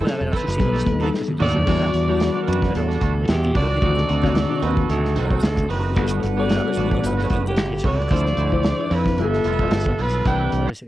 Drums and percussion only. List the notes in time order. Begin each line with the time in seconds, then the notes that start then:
0.07 snare
0.33 kick, closed hi-hat
0.47 snare, closed hi-hat
0.60 kick, closed hi-hat
0.74 snare, closed hi-hat
0.86 kick, closed hi-hat
1.00 closed hi-hat
1.14 snare
1.28 high tom
1.40 mid tom
1.55 floor tom
1.67 kick, crash
1.94 closed hi-hat
2.20 snare, closed hi-hat
2.48 closed hi-hat
2.62 kick, snare
2.75 closed hi-hat
2.90 snare
3.01 kick, closed hi-hat
3.28 snare, closed hi-hat
3.55 kick, open hi-hat
3.82 kick, closed hi-hat
3.97 snare
4.09 closed hi-hat
4.24 kick, snare
4.35 snare, closed hi-hat
4.63 closed hi-hat
4.77 kick
4.90 closed hi-hat
5.05 snare
5.16 closed hi-hat
5.31 kick
5.42 snare, closed hi-hat
5.57 kick
5.70 open hi-hat
5.96 kick, closed hi-hat
6.23 closed hi-hat
6.49 snare, closed hi-hat
6.77 closed hi-hat
6.91 kick
7.03 closed hi-hat
7.19 snare
7.30 kick, closed hi-hat
7.56 snare, closed hi-hat
7.84 kick, open hi-hat
8.10 kick, closed hi-hat
8.26 snare
8.37 closed hi-hat
8.52 kick
8.63 snare, closed hi-hat
8.91 open hi-hat
9.06 kick, snare
9.18 closed hi-hat
9.33 snare
9.44 closed hi-hat
9.59 kick
9.71 snare, closed hi-hat
9.86 kick
9.99 open hi-hat
10.25 kick, closed hi-hat
10.52 closed hi-hat